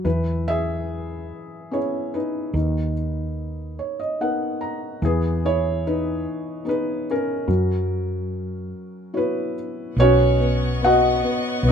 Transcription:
0.04 fretless electric bass E2, felt piano E3 E4 B4
0.48 felt piano G#4 E5
1.71 felt piano B3 C#4 E4 G#4 C#5
2.14 felt piano D#4 B4
2.54 fretless electric bass D#2, felt piano D#3
3.79 felt piano C#5
4.00 felt piano D#5
4.21 felt piano B3 D#4 A#4 F#5
4.61 felt piano A#5
5.02 fretless electric bass E2, felt piano E3 B3 G#4
5.45 felt piano E4 C#5
5.87 felt piano D#4 B4
6.65 felt piano B3 D#4 G#4
6.69 felt piano B4
7.11 felt piano C#4 A#4
7.48 fretless electric bass F#2, felt piano F#3
9.14 felt piano E4 F#4 B4 C#5
9.18 felt piano B3 E4
9.96 fretless electric bass B1, string section B3 D#5 F#5 C#6, felt piano B3 C#4 C#5
10.01 felt piano F#4
10.40 felt piano B3
10.82 felt piano B3 F#5
10.86 felt piano F#4 D#5
11.23 felt piano B3
11.63 fretless electric bass B1, felt piano B3

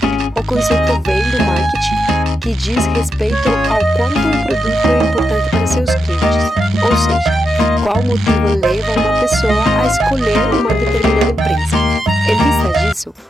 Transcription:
0.02 fingered electric bass G#1, clean electric guitar C#4 F4 G#4, high conga, high timbale, low timbale, short guiro
0.19 high timbale, short guiro
0.36 fingered electric bass G#1, high conga, high timbale, long guiro
0.55 accordion D#5, high conga
0.71 fingered electric bass D#2, clean electric guitar C4 D#4 G#4, high conga, high timbale, short guiro
0.88 accordion A#5, high timbale, short guiro
1.05 fingered electric bass C2, accordion G#5, high conga, high timbale, long guiro
1.39 fingered electric bass D#2, clean electric guitar C4 D#4 G#4, high conga, high timbale, low timbale, short guiro
1.56 high conga, high timbale, short guiro
1.74 fingered electric bass G#1, accordion G#5, high conga, high timbale, long guiro
1.91 high conga
2.08 fingered electric bass D#2, clean electric guitar C4 D#4 G#4, high conga, high timbale, short guiro
2.26 high timbale, short guiro
2.43 fingered electric bass C2, high conga, high timbale, long guiro
2.76 fingered electric bass D#2, clean electric guitar C4 D#4 G#4, high conga, high timbale, low timbale, short guiro
2.95 high timbale, short guiro
3.12 fingered electric bass C#2, high conga, high timbale, long guiro
3.31 accordion C#5, high conga
3.46 fingered electric bass G#1, clean electric guitar C#4 F4 G#4, high conga, high timbale, short guiro
3.64 accordion D#5, high timbale, short guiro
3.80 fingered electric bass F2, high conga, high timbale, long guiro
4.15 fingered electric bass G#1, clean electric guitar C#4 F4 G#4, accordion F5, high conga, high timbale, short guiro
4.33 high conga, high timbale, short guiro
4.50 fingered electric bass G#1, accordion D#5, high conga, high timbale, long guiro
4.67 high conga
4.84 fingered electric bass D#2, clean electric guitar C4 D#4 G#4, high conga, high timbale, short guiro
5.00 high conga, high timbale, short guiro
5.18 fingered electric bass C2, high timbale, long guiro
5.53 fingered electric bass F2, clean electric guitar C4 D#4 G#4, low conga, low timbale, short guiro
5.70 fingered electric bass D#2, low conga, low timbale, short guiro
5.87 fingered electric bass D#2, accordion C5, cowbell, low conga, long guiro
6.08 accordion D#5
6.22 clean electric guitar A#3 D#4 G4, accordion D#5, cowbell, high conga, short guiro
6.39 short guiro
6.56 fingered electric bass G2, accordion F5, cowbell, low conga, long guiro
6.74 accordion D#5, high conga
6.90 fingered electric bass D#2, clean electric guitar A#3 D#4 F4, cowbell, high conga, short guiro
7.09 accordion F5, short guiro
7.25 fingered electric bass D#2, accordion G5, cowbell, low conga, long guiro
7.46 accordion D#5
7.59 clean electric guitar A#3 D#4 F4, cowbell, high conga, short guiro
7.77 short guiro
7.95 fingered electric bass G2, cowbell, low conga, long guiro
8.12 high conga
8.27 fingered electric bass D#2, clean electric guitar A#3 D#4 G4, cowbell, high conga, low conga, short guiro
8.47 short guiro
8.63 fingered electric bass G#1, accordion C5, cowbell, long guiro
8.83 accordion D#5
8.96 clean electric guitar C4 D#4 G#4, accordion D#5, cowbell, high conga, short guiro
9.15 short guiro
9.32 fingered electric bass C2, accordion F5, cowbell, low conga, long guiro
9.49 accordion D#5, high conga
9.66 fingered electric bass G#1, clean electric guitar C4 D#4 F4, cowbell, high conga, short guiro
9.83 accordion F5, short guiro
10.00 fingered electric bass G#1, accordion G#5, cowbell, long guiro
10.20 accordion D#5
10.35 clean electric guitar C4 D#4 F4, cowbell, high conga, short guiro
10.51 tenor saxophone G4, high timbale, short guiro
10.69 fingered electric bass C2, tenor saxophone G#4, cowbell, low conga, low timbale, long guiro
10.87 low timbale
11.03 fingered electric bass C#2, clean electric guitar C4 D#4 G4, tenor saxophone G#4, cowbell, high conga, low timbale, short guiro
11.21 low timbale, short guiro
11.37 fingered electric bass D#2, accordion G5, cowbell, low conga, long guiro
11.57 accordion A#5
11.72 clean electric guitar A#3 D#4 G4, accordion C6, cowbell, high conga, short guiro
11.90 short guiro
12.06 fingered electric bass G2, accordion A#5, cowbell, low conga, long guiro
12.39 fingered electric bass D#2, clean electric guitar A#3 D#4 G4, cowbell, high conga, low conga, short guiro
12.58 accordion D#5, short guiro
12.74 fingered electric bass D#2, accordion F5, cowbell, long guiro

